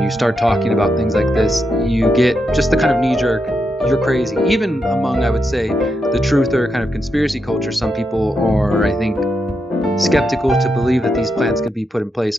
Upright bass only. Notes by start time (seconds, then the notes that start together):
Already playing: C3
0.14 A2
0.36 muted upright bass stroke
0.48 G2
0.82 E2
1.15 C2
1.49 A#1
1.81 G1
2.16 E1
2.48 F1
2.82 G1
3.04 muted upright bass stroke
3.15 A1
3.48 A#1
3.70 muted upright bass stroke
3.82 C2
4.15 E2
4.36 muted upright bass stroke
4.49 A2
4.82 G2
5.14 C2
5.47 E2
5.80 D2
6.14 C2
6.36 muted upright bass stroke
6.47 A1
6.81 F1
7.14 G1
7.48 A1
7.81 D2
8.15 C#2
8.48 C2
8.70 muted upright bass stroke
8.82 D2
9.15 G2
9.48 F2
9.81 G2
10.14 A2
10.36 muted upright bass stroke
10.48 C3
10.82 F2
11.14 E2
11.36 muted upright bass stroke
11.47 D2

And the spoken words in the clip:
you start talking about things like this, you get just the kind of knee jerk, you're crazy. Even among, I would say, the truther kind of conspiracy culture, some people are, I think, skeptical to believe that these plans could be put in place.